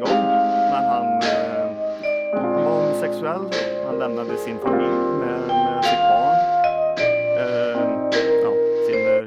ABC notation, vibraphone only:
X:1
M:4/4
L:1/8
Q:"Swing" 1/4=52
K:Eb
V:1 name="Vibraphone"
f2 e d4 z | z g f e d2 B c |]